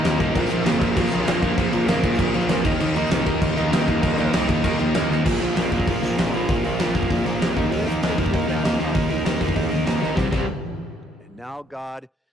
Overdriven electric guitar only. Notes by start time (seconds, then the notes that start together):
0.04 D#3 A#3 D#4
0.19 D#3 A#3 D#4
0.34 A#2 F3 A#3
0.49 A#2 F3 A#3
0.65 A#2 F3 A#3
0.80 A#2 F3 A#3
0.96 A#2 F3 A#3
1.12 A#2 F3 A#3
1.27 A#2 F3 A#3
1.42 A#2 F3 A#3
1.57 A#2 F3 A#3
1.72 A#2 F3 A#3
1.87 A#2 F3 A#3
2.03 A#2 F3 A#3
2.19 A#2 F3 A#3
2.34 A#2 F3 A#3
2.50 A#2 F3 A#3
2.65 D#3 A#3 D#4
2.80 D#3 A#3 D#4
2.96 D#3 A#3 D#4
3.11 D#3 A#3 D#4
3.26 D#3 A#3 D#4
3.41 D#3 A#3 D#4
3.56 D#3 A#3 D#4
3.72 D#3 A#3 D#4
3.87 D#3 A#3 D#4
4.02 D#3 A#3 D#4
4.17 D#3 A#3 D#4
4.34 D#3 A#3 D#4
4.48 D#3 A#3 D#4
4.64 D#3 A#3 D#4
4.79 D#3 A#3 D#4
4.95 D#3 A#3 D#4
5.10 D#3 A#3 D#4
5.25 A#2 F3 A#3
5.41 A#2 F3 A#3
5.56 A#2 F3 A#3
5.72 A#2 F3 A#3
5.87 A#2 F3 A#3
6.02 A#2 F3 A#3
6.18 A#2 F3 A#3
6.34 A#2 F3 A#3
6.49 A#2 F3 A#3
6.64 A#2 F3 A#3
6.80 A#2 F3 A#3
6.95 A#2 F3 A#3
7.11 A#2 F3 A#3
7.25 A#2 F3 A#3
7.41 A#2 F3 A#3
7.56 D#3 A#3 D#4
7.71 D#3 A#3 D#4
7.87 D#3 A#3 D#4
8.03 D#3 A#3 D#4
8.18 D#3 A#3 D#4
8.33 D#3 A#3 D#4
8.48 D#3 A#3 D#4
8.64 D#3 A#3 D#4
8.79 D#3 A#3 D#4
8.94 D#3 A#3 D#4
9.10 D#3 A#3 D#4
9.25 D#3 A#3 D#4
9.41 D#3 A#3 D#4
9.56 D#3 A#3 D#4
9.70 D#3 A#3 D#4
9.85 D#3 A#3 D#4
10.01 D#3 A#3 D#4
10.15 C3 G3 C4
10.32 C3 G3 C4